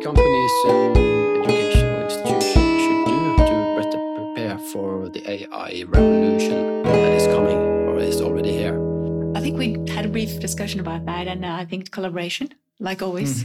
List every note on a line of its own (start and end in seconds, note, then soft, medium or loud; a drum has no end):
0.00 0.10 E3 medium
0.00 0.13 C#4 soft
0.00 0.65 E4 soft
0.00 0.17 A4 medium
0.15 0.89 E2 medium
0.15 0.69 B4 loud
0.15 kick medium
0.65 2.24 D4 medium
0.65 0.85 G4 medium
0.95 1.69 E3 medium
0.95 1.48 G#4 loud
0.95 kick medium
1.45 3.89 G#3 medium
1.49 2.29 G#4 loud
1.74 2.49 B2 medium
1.74 kick medium
2.24 2.41 B3 soft
2.29 2.55 G4 medium
2.41 3.38 D4 soft
2.56 3.32 E3 medium
2.56 3.05 E4 medium
2.56 kick medium
3.06 3.38 E4 medium
3.38 4.08 E2 medium
3.38 5.95 D#4 medium
3.38 kick medium
5.94 6.77 F2 medium
5.94 6.81 A3 medium
5.94 6.49 D#4 medium
5.94 6.81 G4 medium
5.94 kick medium
6.51 6.81 D#4 soft
6.84 11.44 E2 medium
6.84 11.46 E3 medium
6.88 11.48 G#3 medium
6.88 11.50 D4 medium
6.94 11.50 G#4 medium